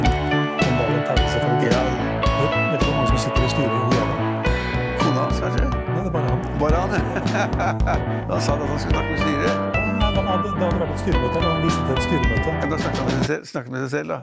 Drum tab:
CC |----------------|----------------|x---------------|----------------|
RD |b---b---b---b---|b---b---b---b---|----------------|----------------|
SD |----o-------o---|----o-------o---|----o-----------|----o-----------|
FT |----------------|----------------|o-o---o--o---o--|o-o---o--o---o--|
BD |o-------o-------|o---o-o-o-------|o-------o-------|o-------o-------|

CC |----------------|----------------|
RD |----------------|----------------|
SD |----o-----------|----o-------oooo|
FT |o-o---o--o---o--|o-o---o--o------|
BD |o-------o-------|o-------o-------|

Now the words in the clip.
enn en da den tegnelse for en Ja, vet, vet du hvor mange som sitter i styret i Ojada? Kona hans, kanskje? Nei, det er bare han. Bare han? da han sa at han skulle snakke med styret. Ja, hadde, det hadde vært et styremøte, eller han viste til et styremøte. Ja, men da snakket han med seg selv, snakket med seg selv da.